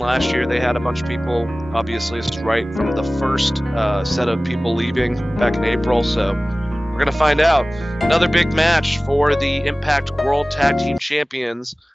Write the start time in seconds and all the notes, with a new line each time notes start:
Already playing: C#2 C#3 F3 G#3 B3 C#4 D#4 F4 B4
0.14 D#3 F3 C#4
0.19 D#2 F#3 D#4 F4
0.24 A#4
0.40 F#3
0.60 F4
0.82 F#3
1.04 C#4
1.27 F#3
1.49 D#3
1.71 F#3
1.92 F4
2.14 F#3
2.37 C#4
2.58 F#3
2.75 G#3 C#4
2.80 C#2 C#3 D#4 F4
2.86 B4
3.01 F3
3.22 D#4
3.46 F3
3.66 B3
3.88 F3
4.10 F2 C#3
4.32 F3
4.55 D#4
4.76 F3
4.98 G#1 B3
5.19 F3
5.36 A#2 G#3 A#3
5.42 A#1 D#4 F4
5.47 G#4
5.53 A#4
5.63 F3
5.85 D#4
6.07 F3
6.29 G#3
6.49 F3
6.72 A#2
6.93 F3
7.15 D#4
7.37 F3
7.58 G#3
7.81 F3
8.01 F#1 G#3 A#3 D#4 F4 F5
9.30 C#5
10.18 D#5
10.61 D#2 F#3 C#4 F4 F5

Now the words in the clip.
last year they had a bunch of people. Obviously, this is right from the first uh, set of people leaving back in April. So we're gonna find out. Another big match for the Impact World Tag Team Champions,